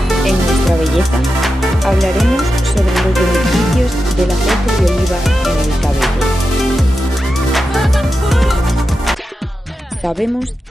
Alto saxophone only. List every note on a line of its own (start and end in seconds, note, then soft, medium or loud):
0.10 0.23 A4 loud
0.48 0.55 G4 medium
0.58 0.64 G4 medium
1.63 1.69 A4 medium
1.73 1.79 A4 medium
1.82 1.88 D5 medium
1.92 1.98 D5 medium
2.20 2.37 C5 medium
3.16 3.22 C5 medium
3.26 3.31 C5 medium
3.35 3.41 C5 medium
3.45 3.51 C5 medium
3.54 3.77 A4 medium
4.68 4.75 A4 medium
4.79 4.84 A4 medium
4.87 4.94 D5 medium
4.98 5.03 D5 medium
5.26 5.43 C5 loud
5.45 5.51 D5 medium
5.55 5.61 D5 medium
6.21 6.35 A4 medium
6.59 6.66 G4 medium
6.70 6.75 G4 medium
7.74 7.81 A4 medium
7.85 7.90 A4 medium
7.93 8.00 D5 medium
8.03 8.09 D5 medium
8.31 8.49 C5 medium